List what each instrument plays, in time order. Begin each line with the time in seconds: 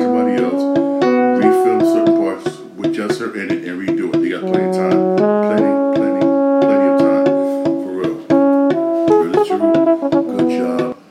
Already playing: qanun E4
0.00 trombone B3
0.37 qanun F#4
0.51 trombone C#4
0.75 qanun E4
1.01 trombone B3, qanun F#4
1.42 qanun E4, trombone F#4
1.80 qanun E4, trombone E4
2.06 qanun E4
2.46 qanun F#4
2.84 qanun E4
3.10 qanun F#4
3.50 qanun E4
3.88 qanun E4
4.14 qanun E4
4.42 trombone F#3
4.54 qanun F#4
4.91 qanun E4
5.18 trombone G#3, qanun F#4
5.58 trombone C#4, qanun E4
5.96 trombone C#4, qanun E4
6.21 qanun E4
6.62 qanun F#4
7.00 qanun E4
7.26 qanun F#4
7.65 qanun E4
8.04 qanun E4
8.30 trombone C#4, qanun E4
8.70 trombone E4, qanun F#4
9.08 qanun E4, trombone G#4
9.34 qanun F#4, trombone G#4
9.50 trombone F#4
9.60 trombone E4
9.74 qanun C#4
9.86 trombone E4
10.02 trombone C#4
10.12 trombone C#4, qanun E4
10.27 trombone B3
10.39 qanun E4
10.79 qanun F#4